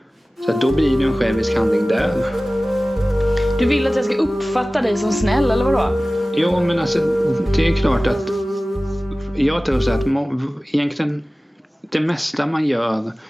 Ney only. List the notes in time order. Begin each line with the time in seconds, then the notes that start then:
0.37 F4
0.69 G4
1.34 A#4
1.99 C5
2.33 A#4
2.39 C5
2.47 A#4
2.64 C5
2.97 A#4
3.01 C5
3.11 A#4
3.63 G#4
4.25 G4
4.82 G4
4.89 F4
5.21 G4
5.85 A#4
6.49 C5
6.82 A#4
7.47 G4
9.72 G4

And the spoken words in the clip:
Så att då blir det en självisk handling där. Du vill att jag ska uppfatta dig som snäll eller vadå? Jo men alltså det är klart att jag tror så att egentligen det mesta man gör